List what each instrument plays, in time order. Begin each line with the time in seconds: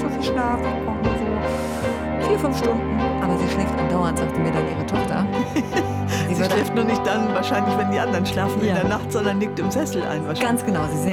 Already playing: double bass section D#2, cello section D#2, synth drone D#2, french horn section G3 C4, ambient pad A#4 C5 G5
0.26 double bass section D#2, cello section D#2, viola section A#3, violin section G4 C5
0.46 taiko
0.64 viola section A#3, violin section G4 C5
0.85 taiko low-mid
1.04 synth drone D#2, double bass section D#2, cello section D#2, french horn section G3 C4, viola section A#3, violin section G4 C5, ambient pad A#4 C5 G5, taiko
1.43 viola section A#3, violin section G4 C5
1.82 double bass section D#2, cello section D#2, viola section A#3, violin section G4 C5, taiko
2.22 viola section A#3, violin section G4 C5
2.60 double bass section D#2, cello section D#2, viola section A#3, violin section G4 C5
2.99 viola section A#3, violin section G4 C5, taiko
3.38 double bass section D#2, cello section D#2, viola section A#3, violin section G4 C5
3.77 viola section A#3, violin section G4 C5
4.16 double bass section D#2, cello section D#2, viola section A#3, violin section G4 C5
4.36 taiko
4.55 viola section A#3, violin section G4 C5
4.75 taiko low-mid
4.94 synth drone G1, double bass section G1, cello section G2, french horn section G3 B3, viola section B3, violin section G4 B4, ambient pad G4 B4 G5, taiko
5.33 viola section B3, violin section G4 B4
5.72 double bass section G1, cello section G2, viola section B3, violin section G4 B4, taiko
6.11 viola section B3, violin section G4 B4
6.49 double bass section G1, cello section G2, viola section B3, violin section G4 B4
6.89 viola section B3, violin section G4 B4, taiko
7.27 double bass section G1, cello section G2, viola section B3, violin section G4 B4
7.66 viola section B3, violin section G4 B4
8.05 double bass section G1, cello section G2, viola section B3, violin section G4 B4
8.26 taiko
8.44 viola section B3, violin section G4 B4
8.64 taiko low-mid
8.83 double bass section G1, synth drone G1, cello section G2, french horn section G3 B3, viola section B3, violin section G4 B4, ambient pad G4 B4 G5, taiko
9.21 viola section B3, violin section G4 B4
9.61 double bass section G1, cello section G2, viola section B3, violin section G4 B4, taiko
10.00 viola section B3, violin section G4 B4
10.38 double bass section G1, cello section G2, viola section B3, violin section G4 B4
10.78 viola section B3, violin section G4 B4, taiko